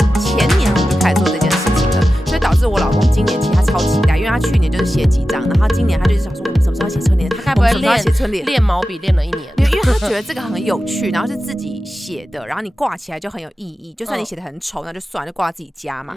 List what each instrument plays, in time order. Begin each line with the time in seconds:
Already playing: analog synth pad C#6
0.00 analog synth bass F#1, analog synth pad A#4 C#5 F#5, kick, cross-stick, closed hi-hat, muted conga, high conga, shekere
0.15 synth arpeggio sound G#3, closed hi-hat, shekere
0.25 analog synth bass C#2, tonewheel organ A#3 C#4 F#4 A#4, low conga, shekere
0.40 synth arpeggio sound D#3, cross-stick, closed hi-hat, mid tom, shekere
0.50 kick, clap, closed hi-hat, muted conga, shekere
0.66 synth arpeggio sound G#3, clap, closed hi-hat, mid tom, shekere
0.75 tonewheel organ A#3 C#4 F#4 A#4, synth arpeggio sound D#4, cross-stick, high conga, shekere
0.90 analog synth bass F#2, closed hi-hat, muted conga, low conga, shekere
1.01 synth arpeggio sound F#3, closed hi-hat, high conga, shekere
1.16 synth arpeggio sound G#3, closed hi-hat, shekere
1.26 synth arpeggio sound D#4, cross-stick, muted conga, shekere
1.41 synth arpeggio sound D#3, tonewheel organ A#3 C#4 F#4 A#4, closed hi-hat, high conga, shekere
1.51 clap, closed hi-hat, high conga, shekere
1.66 analog synth bass A#1, synth arpeggio sound G#3, tonewheel organ A#3 C#4 F#4 C#5, cross-stick, closed hi-hat, muted conga, shekere
1.76 analog synth bass F#1, synth arpeggio sound D#4, mid tom, high conga, shekere
1.92 analog synth bass F#2, closed hi-hat, shekere
2.01 analog synth bass G#1, analog synth pad G#3 B3 D#4 B4 D#5, kick, cross-stick, muted conga, high conga, shekere
2.26 analog synth bass D#1, tonewheel organ G#3 B3 D#4 G#4, low conga, shekere
2.42 cross-stick, shekere
2.52 kick, muted conga, shekere
2.77 tonewheel organ G#3 B3 D#4 G#4, cross-stick, high conga, shekere
2.92 analog synth bass G#2, muted conga, low conga, shekere
3.01 kick, shekere
3.17 tonewheel organ G#3 B3 D#4 G#4, high conga
3.27 cross-stick, muted conga, shekere
3.42 low conga, shekere
3.52 kick, high conga, shekere
3.67 analog synth bass B1, tonewheel organ G#3 B3 D#4 G#4, cross-stick, muted conga, high conga, shekere
3.77 analog synth bass G#1, high conga, shekere
3.93 analog synth bass G#2, low conga, shekere
4.03 analog synth bass D#2, analog synth pad A#3 C#4 F#4 C#5, kick, cross-stick, muted conga, high conga
4.29 analog synth bass A#1
4.44 cross-stick
4.54 kick, muted conga
4.79 cross-stick, high conga
4.94 analog synth bass D#1, muted conga, low conga
5.04 kick, high conga
5.29 cross-stick, muted conga
5.45 high conga
5.55 kick, high conga
5.70 analog synth bass F#2, cross-stick, muted conga
5.80 analog synth bass D#2, high conga
5.95 analog synth bass D#1
6.05 analog synth pad B3 E4 G#4, kick, cross-stick, muted conga, high conga
6.30 low conga
6.45 cross-stick
6.55 kick, muted conga
6.80 cross-stick, high conga
6.95 muted conga, low conga
7.06 kick
7.21 high conga
7.31 cross-stick, muted conga
7.46 low conga
7.56 kick, high conga
7.71 cross-stick, muted conga, high conga
7.81 high conga
7.96 low conga
8.07 kick, cross-stick
8.47 cross-stick
8.57 kick
8.82 cross-stick
9.08 kick
9.33 cross-stick
9.58 kick
9.73 cross-stick
9.83 analog synth pad G#3 B3 D#4 B4 D#5, kick, crash